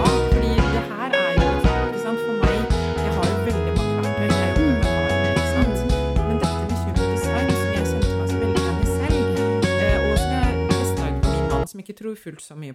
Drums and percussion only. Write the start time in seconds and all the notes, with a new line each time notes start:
0.05 snare, ride, tambourine
0.32 kick, snare, ride
0.58 kick, snare, crash
1.38 kick, snare
1.64 kick, snare
2.44 kick, snare, crash
2.70 kick, crash, tambourine
2.98 closed hi-hat
3.11 snare
3.23 snare, closed hi-hat, tambourine
3.50 closed hi-hat
3.76 kick, closed hi-hat, tambourine
4.03 closed hi-hat
4.30 snare, closed hi-hat, tambourine
4.56 kick, closed hi-hat
4.83 kick, closed hi-hat, tambourine
5.09 closed hi-hat
5.23 snare
5.36 snare, closed hi-hat, tambourine
5.50 snare
5.62 kick, closed hi-hat
5.89 kick, closed hi-hat, tambourine
6.16 kick, closed hi-hat
6.44 snare, closed hi-hat, tambourine
6.69 closed hi-hat
6.96 kick, closed hi-hat, tambourine
7.24 closed hi-hat
7.37 snare
7.49 snare, closed hi-hat, tambourine
7.64 snare
7.76 closed hi-hat
8.02 kick, closed hi-hat, tambourine
8.30 closed hi-hat
8.57 snare, closed hi-hat, tambourine
8.83 kick, open hi-hat
9.10 kick, closed hi-hat, tambourine
9.37 closed hi-hat
9.62 snare, closed hi-hat, tambourine
9.77 snare
9.89 kick, closed hi-hat
10.16 kick, closed hi-hat, tambourine
10.43 kick, closed hi-hat
10.71 snare, closed hi-hat, tambourine
10.97 snare, closed hi-hat
11.23 kick, closed hi-hat, tambourine
11.50 closed hi-hat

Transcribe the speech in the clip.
Ja, fordi det her er jo et Ikke sant, for meg Jeg har jo veldig mange verktøy jeg jobber Mm. med par med, ikke sant. Men dette med human design, som jeg kjente meg så veldig igjen i selv, Ja. eh, og som jeg testa ut på min mann, som ikke tror fullt så mye